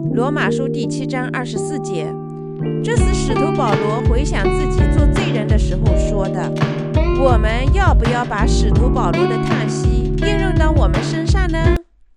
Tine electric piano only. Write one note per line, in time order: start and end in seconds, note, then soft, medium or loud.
0.04 2.55 D#3 medium
0.04 2.57 A#3 medium
0.10 2.58 D4 medium
0.10 2.60 F4 medium
0.16 2.61 G4 medium
2.60 2.97 D#3 medium
2.60 2.98 A#3 soft
2.60 2.98 D4 soft
2.64 2.99 F4 soft
2.64 3.00 A4 medium
2.94 4.73 D3 medium
2.94 4.74 A3 medium
2.99 4.76 C#4 medium
2.99 4.77 E4 medium
3.05 4.79 F#4 medium
4.77 5.86 D3 medium
4.77 5.87 A3 soft
4.77 5.88 C#5 soft
4.81 5.88 E4 soft
4.81 5.89 F#4 medium
5.82 8.34 D#3 medium
5.82 8.35 A#3 medium
5.88 8.38 F4 medium
5.88 8.36 D5 medium
5.94 8.39 G4 medium
8.38 8.75 D#3 medium
8.38 8.76 A#3 medium
8.38 8.77 D4 medium
8.43 8.77 F4 medium
8.43 8.78 G4 medium
8.72 11.59 D3 medium
8.72 11.60 A3 medium
8.77 11.62 C#4 medium
8.77 11.63 E4 medium
8.83 11.65 F#4 medium
11.61 11.77 D#3 medium
11.61 11.77 A#3 medium
11.67 11.77 D4 medium
11.67 11.77 F4 medium
11.73 11.76 F#4 medium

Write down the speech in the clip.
罗马书第七章二十四节，这是使徒保罗回想自己做罪人的时候说的。我们要不要把使徒保罗的叹息应用到我们身上呢？